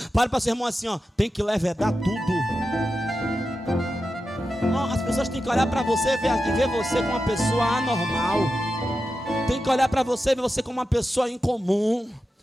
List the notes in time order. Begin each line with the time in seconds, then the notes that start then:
1.78 A1 E3 A3 C4 E4
2.02 B5
2.16 A5
2.21 B5
2.29 A5
2.49 E1 E3 A3 C4 E4
2.61 G5
2.72 A1 E3 A3 C4 E4
3.08 F5
3.20 E1 E3 A3 C4 E4
3.44 E5
3.66 F2 C3 F3 A3 C4 F4 G5
3.79 F5
4.02 E5
4.14 F5
4.26 D5
4.36 C2 C3 F3 A3 C4 F4
4.50 E5
4.59 F2 C3 F3 A3 C4 F4
5.06 C2 C3 F3 A3 C4 F4
5.52 E2 D3 A3 B3 E4 A5
5.77 B5
5.87 A5
6.22 B1 D3 A3 B3 E4
6.35 G#5
6.45 E2 B2 D3 G#3 B3 E4 B5
6.80 F5
6.91 B1 B2 D3 G#3 B3 E4
7.14 E5
7.27 G#5
7.37 A1 E3 A3 C4 E4 A5 C6
7.85 D6
8.08 E1 E3 A3 C4 E4
8.31 A1 E3 A3 C4 E4 C6
8.55 C6
8.78 E2 B2 D3 G#3 B3 E4 B5
9.26 A1 A2 E3 A3 C#4 E4 A5 C#6